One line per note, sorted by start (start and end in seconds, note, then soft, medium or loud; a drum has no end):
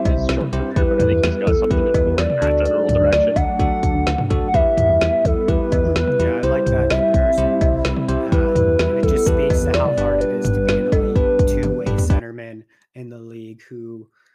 0.00 2.37 G3 medium
0.00 0.74 C4 medium
0.00 0.32 E4 medium
0.00 2.38 E4 medium
0.00 0.32 G4 medium
0.00 0.32 C5 medium
0.00 0.25 E5 loud
0.05 0.14 C2 loud
0.05 kick loud
0.05 closed hi-hat medium
0.05 cowbell medium
0.17 0.26 C2 loud
0.29 0.38 C2 loud
0.29 snare loud
0.29 closed hi-hat medium
0.41 mid tom medium
0.53 0.61 C2 loud
0.53 0.69 E4 medium
0.53 0.69 G4 medium
0.53 0.69 C5 medium
0.53 closed hi-hat medium
0.76 0.85 E2 loud
0.76 2.40 B3 medium
0.76 1.43 E4 medium
0.76 1.43 G4 medium
0.76 1.48 B4 loud
0.76 1.43 B4 medium
0.76 kick loud
0.76 closed hi-hat medium
1.00 1.08 E2 loud
1.00 closed hi-hat medium
1.00 mid tom loud
1.12 1.20 E2 loud
1.23 1.32 E2 loud
1.23 snare loud
1.23 closed hi-hat medium
1.47 1.56 E2 loud
1.47 1.72 A4 medium
1.47 kick medium
1.47 closed hi-hat medium
1.71 1.79 E2 loud
1.71 2.21 E4 medium
1.71 2.21 G4 medium
1.71 2.20 B4 loud
1.71 2.21 B4 medium
1.71 kick medium
1.71 closed hi-hat medium
1.94 2.03 E2 medium
1.94 kick medium
1.94 closed hi-hat medium
1.94 cowbell medium
2.06 2.15 E2 loud
2.18 2.27 E2 loud
2.18 2.65 D5 loud
2.18 snare loud
2.18 closed hi-hat medium
2.30 mid tom medium
2.42 2.67 D2 loud
2.42 4.52 F#3 medium
2.42 4.52 A3 medium
2.42 3.17 D4 medium
2.42 4.52 D4 loud
2.42 3.17 F#4 medium
2.42 3.17 A4 medium
2.42 closed hi-hat medium
2.65 3.37 D5 loud
2.65 closed hi-hat medium
2.89 2.97 D2 loud
2.89 closed hi-hat medium
2.89 mid tom loud
3.01 3.09 D2 loud
3.12 3.21 D2 loud
3.12 snare loud
3.12 closed hi-hat medium
3.36 3.45 D2 loud
3.36 3.59 F#5 loud
3.36 kick medium
3.36 closed hi-hat medium
3.36 cowbell medium
3.60 3.68 D2 loud
3.60 4.10 D4 medium
3.60 4.10 F#4 medium
3.60 4.10 A4 medium
3.60 4.27 F#5 loud
3.60 kick loud
3.60 closed hi-hat medium
3.83 3.92 D2 loud
3.83 kick loud
3.83 closed hi-hat medium
3.95 4.04 D2 loud
4.07 4.16 D2 loud
4.07 snare loud
4.07 closed hi-hat medium
4.18 mid tom medium
4.31 4.39 D2 loud
4.31 4.47 D4 medium
4.31 4.47 F#4 medium
4.31 4.47 A4 medium
4.31 kick medium
4.31 closed hi-hat medium
4.47 4.56 F#5 medium
4.54 4.63 E2 medium
4.54 9.93 G3 medium
4.54 6.41 B3 medium
4.54 5.21 E4 medium
4.54 6.41 E4 medium
4.54 5.21 G4 medium
4.54 5.21 B4 medium
4.54 5.27 E5 loud
4.54 kick loud
4.54 closed hi-hat medium
4.78 4.86 E2 loud
4.78 closed hi-hat medium
4.78 mid tom loud
4.90 4.98 E2 medium
5.01 5.10 E2 loud
5.01 snare loud
5.01 closed hi-hat medium
5.25 5.34 E2 loud
5.25 5.50 A4 loud
5.25 kick medium
5.25 closed hi-hat medium
5.48 5.57 E2 loud
5.48 5.99 E4 medium
5.48 5.99 G4 medium
5.48 5.99 B4 medium
5.48 5.96 B4 loud
5.48 kick loud
5.48 closed hi-hat medium
5.72 5.81 E2 loud
5.72 kick loud
5.72 closed hi-hat medium
5.72 cowbell medium
5.84 5.93 E2 loud
5.96 6.04 E2 loud
5.96 6.45 B4 loud
5.96 snare loud
5.96 closed hi-hat medium
6.07 mid tom medium
6.19 6.28 E2 loud
6.19 6.36 E4 medium
6.19 6.36 G4 medium
6.19 6.36 B4 medium
6.19 closed hi-hat medium
6.43 6.52 C2 loud
6.43 8.30 C4 medium
6.43 9.94 E4 loud
6.43 7.10 E4 medium
6.43 7.10 G4 medium
6.43 6.92 C5 loud
6.43 7.10 C5 medium
6.43 closed hi-hat medium
6.66 6.75 C2 medium
6.66 closed hi-hat medium
6.66 mid tom loud
6.79 6.87 C2 loud
6.90 6.99 C2 loud
6.90 7.85 E5 loud
6.90 snare loud
6.90 closed hi-hat medium
7.14 7.23 C2 loud
7.14 kick medium
7.14 closed hi-hat medium
7.38 7.46 C2 loud
7.38 7.88 E4 medium
7.38 7.88 G4 medium
7.38 7.88 C5 medium
7.38 closed hi-hat medium
7.61 7.70 C2 loud
7.61 kick loud
7.61 closed hi-hat medium
7.61 cowbell medium
7.73 7.82 C2 loud
7.85 7.94 C2 loud
7.85 snare loud
7.85 closed hi-hat medium
7.97 mid tom medium
8.09 8.17 C2 loud
8.09 8.25 E4 medium
8.09 8.25 G4 medium
8.09 8.25 C5 medium
8.09 closed hi-hat medium
8.32 8.41 E2 loud
8.32 9.96 B3 medium
8.32 8.99 E4 medium
8.32 8.99 G4 medium
8.32 8.99 B4 medium
8.32 9.04 B4 loud
8.32 kick loud
8.32 closed hi-hat medium
8.55 8.64 E2 loud
8.55 closed hi-hat medium
8.55 mid tom loud
8.68 8.76 E2 loud
8.79 8.88 E2 loud
8.79 snare loud
8.79 closed hi-hat medium
9.03 9.12 E2 loud
9.03 9.28 A4 medium
9.03 kick medium
9.03 closed hi-hat medium
9.26 9.35 E2 loud
9.26 9.77 E4 medium
9.26 9.77 G4 medium
9.26 9.77 A4 medium
9.26 9.75 B4 loud
9.26 kick loud
9.26 closed hi-hat medium
9.50 9.59 E2 loud
9.50 kick loud
9.50 closed hi-hat medium
9.50 cowbell medium
9.62 9.71 E2 loud
9.74 9.82 E2 loud
9.74 10.20 D5 loud
9.74 snare loud
9.74 closed hi-hat medium
9.86 mid tom medium
9.97 10.23 G1 loud
9.97 12.08 G3 medium
9.97 12.08 B3 medium
9.97 12.08 D4 medium
9.97 10.73 D4 medium
9.97 10.73 G4 medium
9.97 10.73 B4 medium
9.97 closed hi-hat medium
10.21 10.94 B4 loud
10.21 closed hi-hat medium
10.45 10.53 G1 loud
10.45 closed hi-hat medium
10.45 mid tom loud
10.56 10.65 G1 loud
10.68 10.77 G1 loud
10.68 snare loud
10.68 closed hi-hat medium
10.92 11.01 G1 loud
10.92 11.15 A4 medium
10.92 kick medium
10.92 closed hi-hat medium
10.92 cowbell medium
11.15 11.24 G1 loud
11.15 11.66 D4 medium
11.15 11.66 G4 medium
11.15 11.66 B4 medium
11.15 11.82 B4 medium
11.15 kick loud
11.15 closed hi-hat medium
11.39 11.48 G1 loud
11.39 kick loud
11.39 closed hi-hat medium
11.51 11.60 G1 medium
11.63 11.71 G1 loud
11.63 closed hi-hat medium
11.63 high tom medium
11.86 11.95 G1 loud
11.86 12.03 D4 medium
11.86 12.03 G4 medium
11.86 12.03 B4 medium
11.86 closed hi-hat medium
11.86 mid tom medium
11.98 floor tom loud
12.10 12.19 G1 loud
12.10 12.20 G3 medium
12.10 12.20 B3 medium
12.10 12.20 D4 medium
12.10 12.20 G4 medium
12.10 12.20 B4 medium
12.10 kick loud
12.10 closed hi-hat medium